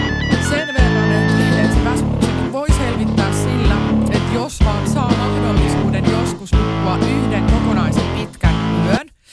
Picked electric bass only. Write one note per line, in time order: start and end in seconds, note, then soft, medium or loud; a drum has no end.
0.08 0.30 D1 medium
0.31 0.53 F1 loud
0.55 muted picked electric bass stroke soft
0.79 1.70 A1 loud
1.74 1.96 D1 medium
1.98 2.20 D1 medium
2.22 2.44 F1 medium
2.46 muted picked electric bass stroke soft
2.69 2.91 G1 medium
2.94 3.16 D1 medium
3.17 3.62 G#1 loud
3.65 3.87 D1 medium
3.89 4.12 D1 medium
4.13 4.35 F1 medium
4.37 muted picked electric bass stroke soft
4.61 4.83 G1 medium
4.85 5.07 D1 medium
5.09 5.54 G#1 medium
5.57 5.79 D1 medium
5.81 6.03 D1 medium
6.05 6.27 F1 medium
6.29 muted picked electric bass stroke soft
6.53 7.45 A1 medium
7.49 7.71 D1 medium
7.73 7.95 D1 medium
7.97 8.19 F1 medium
8.21 muted picked electric bass stroke soft
8.44 8.98 A1 medium